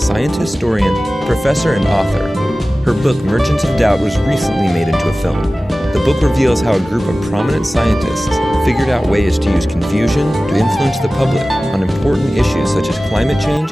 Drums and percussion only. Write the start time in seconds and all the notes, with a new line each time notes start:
0.02 kick, closed hi-hat
0.28 closed hi-hat, low conga
0.42 high conga
0.53 snare, closed hi-hat
0.79 kick, closed hi-hat, low conga
0.94 snare
1.05 closed hi-hat
1.20 snare
1.31 kick, closed hi-hat, high conga
1.57 snare, closed hi-hat
1.72 high conga
1.82 kick, open hi-hat, high conga, low conga
2.08 closed hi-hat
2.34 closed hi-hat, low conga
2.49 high conga
2.60 snare, closed hi-hat
2.87 snare, open hi-hat, low conga
3.01 snare
3.12 closed hi-hat
3.27 snare
3.38 closed hi-hat, high conga
3.63 snare, closed hi-hat
3.78 kick, high conga
3.90 open hi-hat, high conga, low conga
4.15 kick, closed hi-hat
4.42 closed hi-hat, low conga
4.67 snare, closed hi-hat
4.93 kick, closed hi-hat, low conga
5.18 closed hi-hat
5.44 kick, closed hi-hat, high conga
5.70 snare, closed hi-hat
5.84 kick
5.95 open hi-hat, high conga, low conga
6.21 kick, closed hi-hat
6.36 snare
6.47 closed hi-hat, low conga
6.62 high conga
6.72 snare, closed hi-hat
6.99 snare, open hi-hat, low conga
7.24 closed hi-hat
7.49 snare, closed hi-hat, high conga
7.74 snare, closed hi-hat
7.90 kick, high conga
8.00 open hi-hat, high conga, low conga
8.15 snare
8.27 kick, closed hi-hat
8.53 closed hi-hat, low conga
8.68 high conga
8.79 snare, closed hi-hat
9.04 kick, closed hi-hat, low conga
9.30 closed hi-hat
9.45 snare
9.56 kick, closed hi-hat, high conga
9.81 snare, closed hi-hat
9.97 high conga
10.08 kick, open hi-hat, high conga, low conga
10.34 closed hi-hat
10.59 closed hi-hat, low conga
10.75 high conga
10.85 snare, closed hi-hat
11.11 open hi-hat, low conga
11.37 closed hi-hat
11.62 closed hi-hat, high conga
11.89 snare, closed hi-hat
12.02 kick, high conga
12.13 open hi-hat, high conga, low conga
12.39 kick, closed hi-hat
12.64 closed hi-hat, low conga
12.78 high conga
12.90 snare, closed hi-hat
13.16 kick, closed hi-hat, high conga, low conga
13.31 snare
13.42 closed hi-hat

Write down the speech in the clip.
science historian, professor, and author. Her book, Merchants of Doubt, was recently made into a film. The book reveals how a group of prominent scientists figured out ways to use confusion to influence the public on important issues such as climate change